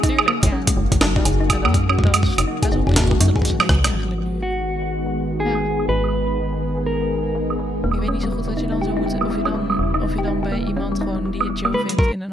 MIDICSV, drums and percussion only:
0, 0, Header, 1, 2, 480
1, 0, Start_track
1, 0, Key_signature, 5, "minor"
1, 0, Tempo, 487805
1, 34, Time_signature, 4, 2, 24, 8
1, 11938, End_track
2, 0, Start_track
2, 0, Title_t, "Drums"
2, 34, Note_on_c, 9, 36, 97
2, 35, Note_on_c, 9, 42, 53
2, 133, Note_off_c, 9, 36, 0
2, 133, Note_off_c, 9, 42, 0
2, 182, Note_on_c, 9, 76, 82
2, 274, Note_off_c, 9, 76, 0
2, 274, Note_on_c, 9, 76, 77
2, 372, Note_off_c, 9, 76, 0
2, 422, Note_on_c, 9, 42, 75
2, 423, Note_on_c, 9, 36, 109
2, 521, Note_off_c, 9, 42, 0
2, 522, Note_off_c, 9, 36, 0
2, 663, Note_on_c, 9, 36, 101
2, 663, Note_on_c, 9, 42, 90
2, 761, Note_off_c, 9, 42, 0
2, 762, Note_off_c, 9, 36, 0
2, 903, Note_on_c, 9, 36, 109
2, 903, Note_on_c, 9, 42, 51
2, 995, Note_on_c, 9, 38, 113
2, 995, Note_on_c, 9, 76, 37
2, 1002, Note_off_c, 9, 36, 0
2, 1002, Note_off_c, 9, 42, 0
2, 1093, Note_off_c, 9, 38, 0
2, 1093, Note_off_c, 9, 76, 0
2, 1143, Note_on_c, 9, 36, 102
2, 1234, Note_on_c, 9, 42, 74
2, 1242, Note_off_c, 9, 36, 0
2, 1332, Note_off_c, 9, 42, 0
2, 1474, Note_on_c, 9, 36, 118
2, 1475, Note_on_c, 9, 42, 92
2, 1475, Note_on_c, 9, 76, 82
2, 1573, Note_off_c, 9, 36, 0
2, 1573, Note_off_c, 9, 42, 0
2, 1573, Note_off_c, 9, 76, 0
2, 1624, Note_on_c, 9, 76, 80
2, 1714, Note_on_c, 9, 36, 99
2, 1715, Note_on_c, 9, 42, 52
2, 1722, Note_off_c, 9, 76, 0
2, 1813, Note_off_c, 9, 36, 0
2, 1814, Note_off_c, 9, 42, 0
2, 1864, Note_on_c, 9, 76, 64
2, 1954, Note_on_c, 9, 36, 107
2, 1962, Note_off_c, 9, 76, 0
2, 2004, Note_off_c, 9, 36, 0
2, 2004, Note_on_c, 9, 36, 89
2, 2035, Note_off_c, 9, 36, 0
2, 2035, Note_on_c, 9, 36, 72
2, 2104, Note_on_c, 9, 42, 80
2, 2104, Note_on_c, 9, 76, 83
2, 2133, Note_off_c, 9, 36, 0
2, 2195, Note_on_c, 9, 36, 102
2, 2202, Note_off_c, 9, 42, 0
2, 2202, Note_off_c, 9, 76, 0
2, 2293, Note_off_c, 9, 36, 0
2, 2344, Note_on_c, 9, 42, 93
2, 2344, Note_on_c, 9, 76, 81
2, 2443, Note_off_c, 9, 42, 0
2, 2443, Note_off_c, 9, 76, 0
2, 2583, Note_on_c, 9, 36, 112
2, 2584, Note_on_c, 9, 42, 54
2, 2682, Note_off_c, 9, 36, 0
2, 2683, Note_off_c, 9, 42, 0
2, 2823, Note_on_c, 9, 36, 45
2, 2846, Note_off_c, 9, 36, 0
2, 2846, Note_on_c, 9, 36, 54
2, 2869, Note_off_c, 9, 36, 0
2, 2869, Note_on_c, 9, 36, 59
2, 2892, Note_off_c, 9, 36, 0
2, 2892, Note_on_c, 9, 36, 66
2, 2914, Note_on_c, 9, 38, 112
2, 2914, Note_on_c, 9, 42, 78
2, 2915, Note_off_c, 9, 36, 0
2, 2915, Note_on_c, 9, 36, 69
2, 2952, Note_off_c, 9, 36, 0
2, 2952, Note_on_c, 9, 36, 77
2, 2989, Note_off_c, 9, 36, 0
2, 2989, Note_on_c, 9, 36, 84
2, 3013, Note_off_c, 9, 38, 0
2, 3013, Note_off_c, 9, 42, 0
2, 3026, Note_off_c, 9, 36, 0
2, 3026, Note_on_c, 9, 36, 91
2, 3063, Note_off_c, 9, 36, 0
2, 3063, Note_on_c, 9, 36, 114
2, 3154, Note_on_c, 9, 42, 95
2, 3161, Note_off_c, 9, 36, 0
2, 3253, Note_off_c, 9, 42, 0
2, 3303, Note_on_c, 9, 36, 93
2, 3364, Note_off_c, 9, 36, 0
2, 3364, Note_on_c, 9, 36, 76
2, 3394, Note_on_c, 9, 42, 53
2, 3444, Note_off_c, 9, 36, 0
2, 3444, Note_on_c, 9, 36, 66
2, 3493, Note_off_c, 9, 42, 0
2, 3542, Note_off_c, 9, 36, 0
2, 3543, Note_on_c, 9, 37, 53
2, 3543, Note_on_c, 9, 76, 84
2, 3634, Note_off_c, 9, 37, 0
2, 3634, Note_on_c, 9, 36, 108
2, 3634, Note_on_c, 9, 37, 80
2, 3641, Note_off_c, 9, 76, 0
2, 3732, Note_off_c, 9, 36, 0
2, 3732, Note_off_c, 9, 37, 0
2, 3782, Note_on_c, 9, 37, 81
2, 3782, Note_on_c, 9, 42, 83
2, 3782, Note_on_c, 9, 76, 67
2, 3873, Note_off_c, 9, 42, 0
2, 3873, Note_on_c, 9, 42, 77
2, 3881, Note_off_c, 9, 37, 0
2, 3881, Note_off_c, 9, 76, 0
2, 3971, Note_off_c, 9, 42, 0
2, 4022, Note_on_c, 9, 76, 73
2, 4113, Note_off_c, 9, 76, 0
2, 4113, Note_on_c, 9, 42, 85
2, 4113, Note_on_c, 9, 76, 70
2, 4211, Note_off_c, 9, 42, 0
2, 4211, Note_off_c, 9, 76, 0
2, 4353, Note_on_c, 9, 42, 50
2, 4451, Note_off_c, 9, 42, 0
2, 4742, Note_on_c, 9, 42, 73
2, 4840, Note_off_c, 9, 42, 0
2, 4982, Note_on_c, 9, 42, 90
2, 5080, Note_off_c, 9, 42, 0
2, 5222, Note_on_c, 9, 42, 52
2, 5320, Note_off_c, 9, 42, 0
2, 5461, Note_on_c, 9, 76, 75
2, 5553, Note_on_c, 9, 42, 80
2, 5560, Note_off_c, 9, 76, 0
2, 5651, Note_off_c, 9, 42, 0
2, 5701, Note_on_c, 9, 76, 59
2, 5792, Note_on_c, 9, 42, 90
2, 5799, Note_off_c, 9, 76, 0
2, 5890, Note_off_c, 9, 42, 0
2, 5941, Note_on_c, 9, 76, 74
2, 5986, Note_off_c, 9, 76, 0
2, 5986, Note_on_c, 9, 76, 73
2, 6032, Note_on_c, 9, 42, 49
2, 6085, Note_off_c, 9, 76, 0
2, 6131, Note_off_c, 9, 42, 0
2, 6422, Note_on_c, 9, 42, 76
2, 6520, Note_off_c, 9, 42, 0
2, 6662, Note_on_c, 9, 42, 89
2, 6761, Note_off_c, 9, 42, 0
2, 6902, Note_on_c, 9, 42, 50
2, 7000, Note_off_c, 9, 42, 0
2, 7232, Note_on_c, 9, 42, 76
2, 7331, Note_off_c, 9, 42, 0
2, 7382, Note_on_c, 9, 76, 73
2, 7472, Note_on_c, 9, 42, 90
2, 7480, Note_off_c, 9, 76, 0
2, 7571, Note_off_c, 9, 42, 0
2, 7713, Note_on_c, 9, 42, 53
2, 7788, Note_on_c, 9, 76, 74
2, 7811, Note_off_c, 9, 42, 0
2, 7886, Note_off_c, 9, 76, 0
2, 7952, Note_on_c, 9, 76, 67
2, 8051, Note_off_c, 9, 76, 0
2, 8102, Note_on_c, 9, 42, 72
2, 8201, Note_off_c, 9, 42, 0
2, 8342, Note_on_c, 9, 42, 91
2, 8440, Note_off_c, 9, 42, 0
2, 8582, Note_on_c, 9, 42, 50
2, 8681, Note_off_c, 9, 42, 0
2, 8913, Note_on_c, 9, 42, 73
2, 9012, Note_off_c, 9, 42, 0
2, 9062, Note_on_c, 9, 76, 74
2, 9153, Note_on_c, 9, 42, 90
2, 9161, Note_off_c, 9, 76, 0
2, 9252, Note_off_c, 9, 42, 0
2, 9302, Note_on_c, 9, 76, 73
2, 9393, Note_on_c, 9, 42, 53
2, 9400, Note_off_c, 9, 76, 0
2, 9491, Note_off_c, 9, 42, 0
2, 9542, Note_on_c, 9, 76, 53
2, 9566, Note_off_c, 9, 76, 0
2, 9566, Note_on_c, 9, 76, 45
2, 9587, Note_off_c, 9, 76, 0
2, 9587, Note_on_c, 9, 76, 35
2, 9611, Note_off_c, 9, 76, 0
2, 9611, Note_on_c, 9, 76, 29
2, 9671, Note_off_c, 9, 76, 0
2, 9671, Note_on_c, 9, 76, 20
2, 9709, Note_off_c, 9, 76, 0
2, 9709, Note_on_c, 9, 76, 17
2, 9746, Note_off_c, 9, 76, 0
2, 9746, Note_on_c, 9, 76, 13
2, 9782, Note_off_c, 9, 76, 0
2, 9782, Note_on_c, 9, 42, 74
2, 9782, Note_on_c, 9, 76, 71
2, 9881, Note_off_c, 9, 42, 0
2, 9881, Note_off_c, 9, 76, 0
2, 10022, Note_on_c, 9, 42, 81
2, 10121, Note_off_c, 9, 42, 0
2, 10263, Note_on_c, 9, 42, 51
2, 10361, Note_off_c, 9, 42, 0
2, 10594, Note_on_c, 9, 42, 70
2, 10693, Note_off_c, 9, 42, 0
2, 10833, Note_on_c, 9, 42, 83
2, 10932, Note_off_c, 9, 42, 0
2, 11073, Note_on_c, 9, 42, 50
2, 11172, Note_off_c, 9, 42, 0
2, 11222, Note_on_c, 9, 76, 70
2, 11321, Note_off_c, 9, 76, 0
2, 11462, Note_on_c, 9, 42, 75
2, 11462, Note_on_c, 9, 76, 57
2, 11561, Note_off_c, 9, 42, 0
2, 11561, Note_off_c, 9, 76, 0
2, 11703, Note_on_c, 9, 42, 38
2, 11794, Note_on_c, 9, 36, 116
2, 11801, Note_off_c, 9, 42, 0
2, 11892, Note_off_c, 9, 36, 0
2, 11938, End_track
0, 0, End_of_file